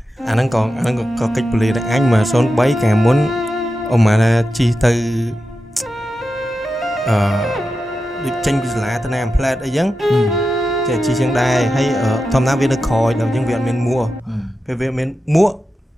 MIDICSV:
0, 0, Header, 1, 2, 480
1, 0, Start_track
1, 0, Tempo, 500000
1, 13629, End_track
2, 0, Start_track
2, 0, Title_t, "Horsehead fiddle"
2, 0, Program_c, 0, 110
2, 175, Note_on_c, 0, 60, 61
2, 480, Note_off_c, 0, 60, 0
2, 497, Note_on_c, 0, 58, 70
2, 1643, Note_on_c, 0, 65, 79
2, 1657, Note_off_c, 0, 58, 0
2, 2151, Note_on_c, 0, 63, 77
2, 2166, Note_off_c, 0, 65, 0
2, 2481, Note_on_c, 0, 65, 82
2, 2496, Note_off_c, 0, 63, 0
2, 4185, Note_off_c, 0, 65, 0
2, 5572, Note_on_c, 0, 72, 53
2, 5627, Note_on_c, 0, 70, 66
2, 5642, Note_off_c, 0, 72, 0
2, 5961, Note_on_c, 0, 72, 70
2, 5975, Note_off_c, 0, 70, 0
2, 6384, Note_on_c, 0, 75, 77
2, 6398, Note_off_c, 0, 72, 0
2, 6544, Note_on_c, 0, 77, 81
2, 6558, Note_off_c, 0, 75, 0
2, 6692, Note_on_c, 0, 75, 81
2, 6706, Note_off_c, 0, 77, 0
2, 6797, Note_on_c, 0, 77, 73
2, 6812, Note_off_c, 0, 75, 0
2, 6894, Note_off_c, 0, 77, 0
2, 6900, Note_on_c, 0, 77, 75
2, 7022, Note_on_c, 0, 75, 75
2, 7036, Note_off_c, 0, 77, 0
2, 7144, Note_on_c, 0, 72, 81
2, 7158, Note_off_c, 0, 75, 0
2, 7285, Note_on_c, 0, 65, 73
2, 7300, Note_off_c, 0, 72, 0
2, 9281, Note_off_c, 0, 65, 0
2, 9602, Note_on_c, 0, 68, 100
2, 9883, Note_off_c, 0, 68, 0
2, 9888, Note_on_c, 0, 65, 95
2, 10507, Note_on_c, 0, 63, 79
2, 10521, Note_off_c, 0, 65, 0
2, 10840, Note_on_c, 0, 65, 83
2, 10854, Note_off_c, 0, 63, 0
2, 11146, Note_on_c, 0, 60, 87
2, 11160, Note_off_c, 0, 65, 0
2, 11763, Note_on_c, 0, 58, 73
2, 11777, Note_off_c, 0, 60, 0
2, 11928, Note_on_c, 0, 60, 54
2, 11943, Note_off_c, 0, 58, 0
2, 12004, Note_on_c, 0, 63, 58
2, 12019, Note_off_c, 0, 60, 0
2, 12082, Note_on_c, 0, 60, 58
2, 12096, Note_off_c, 0, 63, 0
2, 12143, Note_on_c, 0, 63, 61
2, 12157, Note_off_c, 0, 60, 0
2, 12240, Note_on_c, 0, 60, 58
2, 12254, Note_off_c, 0, 63, 0
2, 12298, Note_on_c, 0, 63, 55
2, 12312, Note_off_c, 0, 60, 0
2, 12375, Note_on_c, 0, 60, 57
2, 12389, Note_off_c, 0, 63, 0
2, 12470, Note_on_c, 0, 63, 58
2, 12484, Note_off_c, 0, 60, 0
2, 12530, Note_on_c, 0, 60, 58
2, 12544, Note_off_c, 0, 63, 0
2, 12625, Note_on_c, 0, 63, 62
2, 12639, Note_off_c, 0, 60, 0
2, 12720, Note_on_c, 0, 60, 60
2, 12734, Note_off_c, 0, 63, 0
2, 12798, Note_on_c, 0, 63, 62
2, 12812, Note_off_c, 0, 60, 0
2, 12887, Note_on_c, 0, 60, 72
2, 12901, Note_off_c, 0, 63, 0
2, 13176, Note_off_c, 0, 60, 0
2, 13629, End_track
0, 0, End_of_file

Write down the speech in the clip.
អាហ្នឹងក៏អាហ្នឹងក៏ក៏កិច្ចពលិដែរអញមក 03កាលមុន អូម៉ាថាជីទៅអឺដូចចេញពីសាលាទៅណាអាំផ្លែតអីចឹងហឹមចេះជីចឹងដែរហើយអឺធម្មតាវានៅក្រោយដល់ចឹងវាអត់មានមួកហឹមពេលវាមានមួក